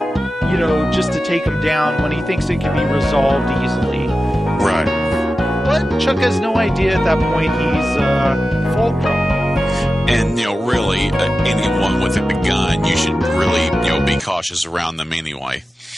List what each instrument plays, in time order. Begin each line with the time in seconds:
Already playing: tine electric piano B3 D#4 F4 G#4
0.15 slap bass C2, alto saxophone B4
0.41 slap bass G1, tine electric piano B3 D4 E4 G4
0.54 slap bass A1
0.67 slap bass B1, tine electric piano A#3 C#4 D#4 F#4, alto saxophone D#5
0.93 slap bass B1
1.08 alto saxophone C#5
1.46 slap bass G#1, alto saxophone B4
1.84 tine electric piano A#2 C#4 D4 F#4
1.91 tine electric piano D#4
1.98 slap bass A#1
2.37 slap bass F#1
2.50 slap bass F1
2.63 slap bass F#1, tine electric piano A#3 C#4 D#4 F#4
2.76 slap bass G#1, tine electric piano B3 D#4 F#4 A#4, alto saxophone C#5
3.02 slap bass G#1, tine electric piano B3 D#4 F#4 A#4
3.28 slap bass A#1, tine electric piano B3 D#4 F#4 C#5, alto saxophone B4
3.56 slap bass B1
3.82 slap bass C#2, alto saxophone A#4
4.08 slap bass B1, alto saxophone G#4
4.33 slap bass G#1
4.46 tine electric piano B3 D#4 F#4 A#4
4.59 slap bass D#2, tine electric piano C#4 F4 F#4 A#4
4.86 slap bass D#2, alto saxophone C#5
5.11 slap bass D#2, tine electric piano C#4 F4 F#4 C#5
5.37 slap bass A#1, tine electric piano C#4 F4 F#4 G#4, alto saxophone B4
5.65 slap bass C#2
5.90 slap bass D#2, alto saxophone A#4
6.16 slap bass F#2, alto saxophone G#4
6.55 slap bass F2, tine electric piano C#4 F4 F#4 A#4
6.68 slap bass F1
6.81 slap bass F#1
6.94 slap bass G#1, tine electric piano B3 D#4 F#4 A#4, alto saxophone A#4
7.20 slap bass G#1, tine electric piano B3 D#4 F#4 A#4
7.46 slap bass A#1, tine electric piano B3 D#4 F#4 A#4, alto saxophone B4
7.73 slap bass B1, alto saxophone D#5
7.99 slap bass C#2, alto saxophone C#5
8.25 slap bass B1, alto saxophone B4
8.51 slap bass G#1
8.64 tine electric piano B3 D#4 F#4 G#4
8.77 slap bass F1
9.03 slap bass F#1, tine electric piano C#4 F4 G#4 A#4, alto saxophone D#5
9.29 slap bass F#1, tine electric piano C#4 F4 G#4 A#4
9.55 slap bass F#1, tine electric piano C#4 F4 G#4 A#4, alto saxophone C#5
9.81 slap bass F1
10.08 slap bass G#1, alto saxophone A#4
10.35 alto saxophone A#4
10.72 slap bass A#1, tine electric piano C#4 F4 G#4 A#4
10.86 slap bass F1
10.99 slap bass F#1
11.12 slap bass G#1, tine electric piano B3 D#4 F#4 A#4, alto saxophone C#5
11.38 slap bass G#1, tine electric piano B3 D#4 F#4 A#4
11.64 slap bass A#1, tine electric piano B3 D#4 F#4 A#5, alto saxophone B4
11.90 slap bass B1
12.16 slap bass C#2, alto saxophone A#4
12.42 slap bass B1, alto saxophone G#4
12.68 slap bass G#1
12.82 tine electric piano B3 D#4 F#4 A#4
12.94 slap bass D#2, tine electric piano C#4 F4 F#4 A#4
13.20 slap bass D#2, alto saxophone C#5
13.46 slap bass D#2, tine electric piano C#4 F4 F#4 A#4
13.72 slap bass A#1, tine electric piano C#4 F4 F#4 A4, alto saxophone B4
13.81 tine electric piano A#5
13.99 slap bass C#2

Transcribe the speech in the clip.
you know, just to take him down when he thinks it could be resolved easily. Right. So- but Chuck has no idea at that point he's uh, Fulcrum. And you know, really, uh, anyone with a gun, you should really you know be cautious around them anyway.